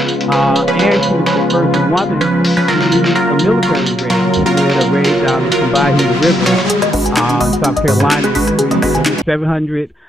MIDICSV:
0, 0, Header, 1, 7, 480
1, 0, Start_track
1, 0, Tempo, 472441
1, 1044, Time_signature, 4, 2, 24, 8
1, 9367, End_track
2, 0, Start_track
2, 0, Title_t, "Synth arpeggio sound"
2, 0, Program_c, 0, 84
2, 6805, Note_on_c, 0, 68, 80
2, 6885, Note_off_c, 0, 68, 0
2, 6931, Note_on_c, 0, 75, 75
2, 7003, Note_off_c, 0, 75, 0
2, 7045, Note_on_c, 0, 75, 73
2, 7125, Note_off_c, 0, 75, 0
2, 7170, Note_on_c, 0, 80, 75
2, 7243, Note_off_c, 0, 80, 0
2, 7285, Note_on_c, 0, 63, 83
2, 7365, Note_off_c, 0, 63, 0
2, 7525, Note_on_c, 0, 75, 96
2, 7644, Note_off_c, 0, 75, 0
2, 7650, Note_on_c, 0, 66, 75
2, 7694, Note_off_c, 0, 66, 0
2, 7890, Note_on_c, 0, 75, 76
2, 7963, Note_off_c, 0, 75, 0
2, 8005, Note_on_c, 0, 68, 75
2, 8085, Note_off_c, 0, 68, 0
2, 8244, Note_on_c, 0, 63, 82
2, 8324, Note_off_c, 0, 63, 0
2, 8370, Note_on_c, 0, 68, 76
2, 8479, Note_off_c, 0, 68, 0
2, 8724, Note_on_c, 0, 68, 82
2, 8804, Note_off_c, 0, 68, 0
2, 8850, Note_on_c, 0, 75, 77
2, 8923, Note_off_c, 0, 75, 0
2, 8965, Note_on_c, 0, 75, 76
2, 9045, Note_off_c, 0, 75, 0
2, 9090, Note_on_c, 0, 80, 76
2, 9163, Note_off_c, 0, 80, 0
2, 9205, Note_on_c, 0, 63, 82
2, 9285, Note_off_c, 0, 63, 0
2, 9367, End_track
3, 0, Start_track
3, 0, Title_t, "Supersaw synth"
3, 0, Program_c, 1, 81
3, 324, Note_on_c, 1, 53, 85
3, 324, Note_on_c, 1, 61, 76
3, 325, Note_on_c, 1, 71, 97
3, 660, Note_off_c, 1, 53, 0
3, 660, Note_off_c, 1, 61, 0
3, 660, Note_off_c, 1, 71, 0
3, 689, Note_on_c, 1, 53, 89
3, 689, Note_on_c, 1, 61, 82
3, 689, Note_on_c, 1, 71, 99
3, 787, Note_off_c, 1, 53, 0
3, 787, Note_off_c, 1, 61, 0
3, 787, Note_off_c, 1, 71, 0
3, 804, Note_on_c, 1, 61, 85
3, 805, Note_on_c, 1, 53, 90
3, 805, Note_on_c, 1, 71, 102
3, 1257, Note_off_c, 1, 53, 0
3, 1257, Note_off_c, 1, 61, 0
3, 1257, Note_off_c, 1, 71, 0
3, 1284, Note_on_c, 1, 71, 82
3, 1285, Note_on_c, 1, 53, 75
3, 1285, Note_on_c, 1, 61, 68
3, 1737, Note_off_c, 1, 53, 0
3, 1737, Note_off_c, 1, 61, 0
3, 1737, Note_off_c, 1, 71, 0
3, 1764, Note_on_c, 1, 53, 76
3, 1765, Note_on_c, 1, 61, 67
3, 1765, Note_on_c, 1, 71, 85
3, 1900, Note_off_c, 1, 53, 0
3, 1900, Note_off_c, 1, 61, 0
3, 1900, Note_off_c, 1, 71, 0
3, 2244, Note_on_c, 1, 53, 86
3, 2244, Note_on_c, 1, 61, 79
3, 2244, Note_on_c, 1, 71, 96
3, 2580, Note_off_c, 1, 53, 0
3, 2580, Note_off_c, 1, 61, 0
3, 2580, Note_off_c, 1, 71, 0
3, 2610, Note_on_c, 1, 53, 92
3, 2610, Note_on_c, 1, 61, 80
3, 2610, Note_on_c, 1, 71, 99
3, 2707, Note_off_c, 1, 61, 0
3, 2707, Note_off_c, 1, 71, 0
3, 2708, Note_off_c, 1, 53, 0
3, 2725, Note_on_c, 1, 54, 92
3, 2725, Note_on_c, 1, 65, 87
3, 2725, Note_on_c, 1, 70, 104
3, 3177, Note_off_c, 1, 54, 0
3, 3177, Note_off_c, 1, 65, 0
3, 3177, Note_off_c, 1, 70, 0
3, 3205, Note_on_c, 1, 54, 73
3, 3205, Note_on_c, 1, 65, 68
3, 3205, Note_on_c, 1, 70, 83
3, 3657, Note_off_c, 1, 65, 0
3, 3657, Note_off_c, 1, 70, 0
3, 3658, Note_off_c, 1, 54, 0
3, 3685, Note_on_c, 1, 54, 76
3, 3685, Note_on_c, 1, 65, 71
3, 3685, Note_on_c, 1, 70, 84
3, 3820, Note_off_c, 1, 54, 0
3, 3820, Note_off_c, 1, 65, 0
3, 3820, Note_off_c, 1, 70, 0
3, 4165, Note_on_c, 1, 54, 89
3, 4165, Note_on_c, 1, 65, 81
3, 4165, Note_on_c, 1, 70, 98
3, 4500, Note_off_c, 1, 54, 0
3, 4500, Note_off_c, 1, 65, 0
3, 4500, Note_off_c, 1, 70, 0
3, 4531, Note_on_c, 1, 54, 91
3, 4531, Note_on_c, 1, 65, 83
3, 4531, Note_on_c, 1, 70, 98
3, 4628, Note_off_c, 1, 54, 0
3, 4628, Note_off_c, 1, 65, 0
3, 4628, Note_off_c, 1, 70, 0
3, 4646, Note_on_c, 1, 54, 94
3, 4646, Note_on_c, 1, 65, 85
3, 4646, Note_on_c, 1, 70, 102
3, 5098, Note_off_c, 1, 54, 0
3, 5098, Note_off_c, 1, 65, 0
3, 5098, Note_off_c, 1, 70, 0
3, 5125, Note_on_c, 1, 65, 71
3, 5125, Note_on_c, 1, 70, 81
3, 5126, Note_on_c, 1, 54, 76
3, 5577, Note_off_c, 1, 70, 0
3, 5578, Note_off_c, 1, 54, 0
3, 5578, Note_off_c, 1, 65, 0
3, 5605, Note_on_c, 1, 54, 75
3, 5605, Note_on_c, 1, 65, 72
3, 5605, Note_on_c, 1, 70, 86
3, 5740, Note_off_c, 1, 54, 0
3, 5740, Note_off_c, 1, 65, 0
3, 5740, Note_off_c, 1, 70, 0
3, 6085, Note_on_c, 1, 54, 79
3, 6085, Note_on_c, 1, 65, 71
3, 6085, Note_on_c, 1, 70, 83
3, 6220, Note_off_c, 1, 54, 0
3, 6220, Note_off_c, 1, 65, 0
3, 6220, Note_off_c, 1, 70, 0
3, 6564, Note_on_c, 1, 65, 87
3, 6564, Note_on_c, 1, 73, 102
3, 6565, Note_on_c, 1, 54, 95
3, 6700, Note_off_c, 1, 54, 0
3, 6700, Note_off_c, 1, 65, 0
3, 6700, Note_off_c, 1, 73, 0
3, 7045, Note_on_c, 1, 56, 77
3, 7045, Note_on_c, 1, 66, 69
3, 7045, Note_on_c, 1, 71, 85
3, 7497, Note_off_c, 1, 56, 0
3, 7497, Note_off_c, 1, 71, 0
3, 7498, Note_off_c, 1, 66, 0
3, 7524, Note_on_c, 1, 56, 78
3, 7524, Note_on_c, 1, 66, 70
3, 7524, Note_on_c, 1, 71, 85
3, 7660, Note_off_c, 1, 56, 0
3, 7660, Note_off_c, 1, 66, 0
3, 7660, Note_off_c, 1, 71, 0
3, 8004, Note_on_c, 1, 56, 89
3, 8004, Note_on_c, 1, 71, 99
3, 8005, Note_on_c, 1, 66, 81
3, 8340, Note_off_c, 1, 56, 0
3, 8340, Note_off_c, 1, 66, 0
3, 8340, Note_off_c, 1, 71, 0
3, 8371, Note_on_c, 1, 56, 90
3, 8371, Note_on_c, 1, 66, 83
3, 8371, Note_on_c, 1, 71, 101
3, 8468, Note_off_c, 1, 56, 0
3, 8468, Note_off_c, 1, 66, 0
3, 8468, Note_off_c, 1, 71, 0
3, 8484, Note_on_c, 1, 56, 95
3, 8484, Note_on_c, 1, 71, 105
3, 8485, Note_on_c, 1, 66, 85
3, 8937, Note_off_c, 1, 56, 0
3, 8937, Note_off_c, 1, 66, 0
3, 8937, Note_off_c, 1, 71, 0
3, 8965, Note_on_c, 1, 56, 78
3, 8965, Note_on_c, 1, 66, 71
3, 8965, Note_on_c, 1, 71, 84
3, 9367, Note_off_c, 1, 56, 0
3, 9367, Note_off_c, 1, 66, 0
3, 9367, Note_off_c, 1, 71, 0
3, 9367, End_track
4, 0, Start_track
4, 0, Title_t, "Analog synth pad"
4, 0, Program_c, 2, 89
4, 0, Note_on_c, 2, 49, 76
4, 0, Note_on_c, 2, 56, 70
4, 0, Note_on_c, 2, 59, 69
4, 0, Note_on_c, 2, 65, 83
4, 2924, Note_off_c, 2, 56, 0
4, 2925, Note_off_c, 2, 59, 0
4, 2965, Note_on_c, 2, 54, 70
4, 2965, Note_on_c, 2, 58, 70
4, 4845, Note_off_c, 2, 65, 0
4, 4886, Note_on_c, 2, 65, 86
4, 6764, Note_off_c, 2, 49, 0
4, 6766, Note_off_c, 2, 58, 0
4, 6767, Note_off_c, 2, 54, 0
4, 6786, Note_off_c, 2, 65, 0
4, 6805, Note_on_c, 2, 56, 70
4, 6806, Note_on_c, 2, 51, 76
4, 6806, Note_on_c, 2, 59, 71
4, 6806, Note_on_c, 2, 66, 82
4, 9367, Note_off_c, 2, 51, 0
4, 9367, Note_off_c, 2, 56, 0
4, 9367, Note_off_c, 2, 59, 0
4, 9367, Note_off_c, 2, 66, 0
4, 9367, End_track
5, 0, Start_track
5, 0, Title_t, "Sub bass"
5, 0, Program_c, 3, 38
5, 7044, Note_on_c, 3, 32, 95
5, 7195, Note_off_c, 3, 32, 0
5, 7524, Note_on_c, 3, 32, 85
5, 7675, Note_off_c, 3, 32, 0
5, 7890, Note_on_c, 3, 32, 96
5, 7960, Note_off_c, 3, 32, 0
5, 8004, Note_on_c, 3, 44, 79
5, 8155, Note_off_c, 3, 44, 0
5, 8485, Note_on_c, 3, 32, 90
5, 8635, Note_off_c, 3, 32, 0
5, 8964, Note_on_c, 3, 32, 97
5, 9115, Note_off_c, 3, 32, 0
5, 9367, End_track
6, 0, Start_track
6, 0, Title_t, "Riser"
6, 0, Program_c, 4, 103
6, 2965, Note_on_c, 4, 60, 71
6, 6804, Note_off_c, 4, 60, 0
6, 6804, Note_on_c, 4, 60, 75
6, 9367, Note_off_c, 4, 60, 0
6, 9367, End_track
7, 0, Start_track
7, 0, Title_t, "Drums"
7, 85, Note_on_c, 9, 54, 77
7, 187, Note_off_c, 9, 54, 0
7, 210, Note_on_c, 9, 42, 40
7, 312, Note_off_c, 9, 42, 0
7, 325, Note_on_c, 9, 38, 49
7, 325, Note_on_c, 9, 54, 64
7, 427, Note_off_c, 9, 38, 0
7, 427, Note_off_c, 9, 54, 0
7, 565, Note_on_c, 9, 54, 82
7, 666, Note_off_c, 9, 54, 0
7, 805, Note_on_c, 9, 54, 58
7, 906, Note_off_c, 9, 54, 0
7, 930, Note_on_c, 9, 38, 46
7, 1031, Note_off_c, 9, 38, 0
7, 1043, Note_on_c, 9, 54, 81
7, 1145, Note_off_c, 9, 54, 0
7, 1284, Note_on_c, 9, 38, 52
7, 1284, Note_on_c, 9, 54, 62
7, 1386, Note_off_c, 9, 38, 0
7, 1386, Note_off_c, 9, 54, 0
7, 1524, Note_on_c, 9, 54, 81
7, 1626, Note_off_c, 9, 54, 0
7, 1765, Note_on_c, 9, 54, 63
7, 1866, Note_off_c, 9, 54, 0
7, 2004, Note_on_c, 9, 54, 79
7, 2106, Note_off_c, 9, 54, 0
7, 2245, Note_on_c, 9, 54, 63
7, 2347, Note_off_c, 9, 54, 0
7, 2485, Note_on_c, 9, 46, 75
7, 2587, Note_off_c, 9, 46, 0
7, 2725, Note_on_c, 9, 38, 49
7, 2725, Note_on_c, 9, 54, 60
7, 2827, Note_off_c, 9, 38, 0
7, 2827, Note_off_c, 9, 54, 0
7, 2851, Note_on_c, 9, 38, 42
7, 2952, Note_off_c, 9, 38, 0
7, 2965, Note_on_c, 9, 54, 83
7, 3067, Note_off_c, 9, 54, 0
7, 3091, Note_on_c, 9, 38, 42
7, 3192, Note_off_c, 9, 38, 0
7, 3205, Note_on_c, 9, 54, 62
7, 3307, Note_off_c, 9, 54, 0
7, 3445, Note_on_c, 9, 54, 79
7, 3547, Note_off_c, 9, 54, 0
7, 3685, Note_on_c, 9, 54, 64
7, 3787, Note_off_c, 9, 54, 0
7, 3810, Note_on_c, 9, 38, 46
7, 3911, Note_off_c, 9, 38, 0
7, 3925, Note_on_c, 9, 54, 80
7, 4027, Note_off_c, 9, 54, 0
7, 4050, Note_on_c, 9, 42, 41
7, 4152, Note_off_c, 9, 42, 0
7, 4165, Note_on_c, 9, 38, 48
7, 4165, Note_on_c, 9, 54, 65
7, 4266, Note_off_c, 9, 38, 0
7, 4266, Note_off_c, 9, 54, 0
7, 4405, Note_on_c, 9, 54, 82
7, 4506, Note_off_c, 9, 54, 0
7, 4645, Note_on_c, 9, 54, 61
7, 4746, Note_off_c, 9, 54, 0
7, 4772, Note_on_c, 9, 38, 48
7, 4873, Note_off_c, 9, 38, 0
7, 4885, Note_on_c, 9, 54, 83
7, 4987, Note_off_c, 9, 54, 0
7, 5125, Note_on_c, 9, 38, 53
7, 5125, Note_on_c, 9, 54, 63
7, 5226, Note_off_c, 9, 38, 0
7, 5226, Note_off_c, 9, 54, 0
7, 5364, Note_on_c, 9, 54, 78
7, 5466, Note_off_c, 9, 54, 0
7, 5604, Note_on_c, 9, 54, 63
7, 5706, Note_off_c, 9, 54, 0
7, 5845, Note_on_c, 9, 54, 78
7, 5946, Note_off_c, 9, 54, 0
7, 6085, Note_on_c, 9, 54, 66
7, 6186, Note_off_c, 9, 54, 0
7, 6325, Note_on_c, 9, 46, 75
7, 6426, Note_off_c, 9, 46, 0
7, 6564, Note_on_c, 9, 38, 52
7, 6564, Note_on_c, 9, 54, 61
7, 6666, Note_off_c, 9, 38, 0
7, 6666, Note_off_c, 9, 54, 0
7, 6690, Note_on_c, 9, 38, 44
7, 6791, Note_off_c, 9, 38, 0
7, 6805, Note_on_c, 9, 42, 91
7, 6906, Note_off_c, 9, 42, 0
7, 6930, Note_on_c, 9, 37, 39
7, 6931, Note_on_c, 9, 42, 38
7, 7032, Note_off_c, 9, 37, 0
7, 7032, Note_off_c, 9, 42, 0
7, 7043, Note_on_c, 9, 63, 88
7, 7045, Note_on_c, 9, 46, 101
7, 7145, Note_off_c, 9, 63, 0
7, 7146, Note_off_c, 9, 46, 0
7, 7170, Note_on_c, 9, 42, 38
7, 7272, Note_off_c, 9, 42, 0
7, 7283, Note_on_c, 9, 39, 114
7, 7284, Note_on_c, 9, 37, 76
7, 7285, Note_on_c, 9, 42, 89
7, 7384, Note_off_c, 9, 39, 0
7, 7385, Note_off_c, 9, 37, 0
7, 7387, Note_off_c, 9, 42, 0
7, 7411, Note_on_c, 9, 42, 40
7, 7411, Note_on_c, 9, 63, 63
7, 7512, Note_off_c, 9, 42, 0
7, 7512, Note_off_c, 9, 63, 0
7, 7524, Note_on_c, 9, 46, 96
7, 7626, Note_off_c, 9, 46, 0
7, 7650, Note_on_c, 9, 42, 40
7, 7752, Note_off_c, 9, 42, 0
7, 7765, Note_on_c, 9, 37, 39
7, 7765, Note_on_c, 9, 42, 93
7, 7765, Note_on_c, 9, 63, 89
7, 7866, Note_off_c, 9, 37, 0
7, 7866, Note_off_c, 9, 42, 0
7, 7866, Note_off_c, 9, 63, 0
7, 7890, Note_on_c, 9, 42, 39
7, 7992, Note_off_c, 9, 42, 0
7, 8004, Note_on_c, 9, 46, 99
7, 8106, Note_off_c, 9, 46, 0
7, 8130, Note_on_c, 9, 37, 80
7, 8130, Note_on_c, 9, 42, 38
7, 8130, Note_on_c, 9, 63, 65
7, 8231, Note_off_c, 9, 42, 0
7, 8232, Note_off_c, 9, 37, 0
7, 8232, Note_off_c, 9, 63, 0
7, 8242, Note_on_c, 9, 39, 116
7, 8244, Note_on_c, 9, 42, 92
7, 8343, Note_off_c, 9, 39, 0
7, 8346, Note_off_c, 9, 42, 0
7, 8370, Note_on_c, 9, 42, 36
7, 8472, Note_off_c, 9, 42, 0
7, 8485, Note_on_c, 9, 46, 101
7, 8485, Note_on_c, 9, 63, 95
7, 8587, Note_off_c, 9, 46, 0
7, 8587, Note_off_c, 9, 63, 0
7, 8611, Note_on_c, 9, 37, 39
7, 8611, Note_on_c, 9, 42, 38
7, 8712, Note_off_c, 9, 42, 0
7, 8713, Note_off_c, 9, 37, 0
7, 8725, Note_on_c, 9, 42, 91
7, 8826, Note_off_c, 9, 42, 0
7, 8850, Note_on_c, 9, 47, 81
7, 8851, Note_on_c, 9, 42, 39
7, 8952, Note_off_c, 9, 42, 0
7, 8952, Note_off_c, 9, 47, 0
7, 8965, Note_on_c, 9, 37, 78
7, 8965, Note_on_c, 9, 46, 106
7, 8965, Note_on_c, 9, 63, 87
7, 9066, Note_off_c, 9, 37, 0
7, 9066, Note_off_c, 9, 63, 0
7, 9067, Note_off_c, 9, 46, 0
7, 9091, Note_on_c, 9, 42, 38
7, 9192, Note_off_c, 9, 42, 0
7, 9202, Note_on_c, 9, 39, 117
7, 9205, Note_on_c, 9, 42, 87
7, 9304, Note_off_c, 9, 39, 0
7, 9307, Note_off_c, 9, 42, 0
7, 9331, Note_on_c, 9, 42, 38
7, 9331, Note_on_c, 9, 63, 63
7, 9367, Note_off_c, 9, 42, 0
7, 9367, Note_off_c, 9, 63, 0
7, 9367, End_track
0, 0, End_of_file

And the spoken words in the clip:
uh, and she was the first woman to lead a military raid. She led a raid down the Combahee River uh, in South Carolina and freed over 700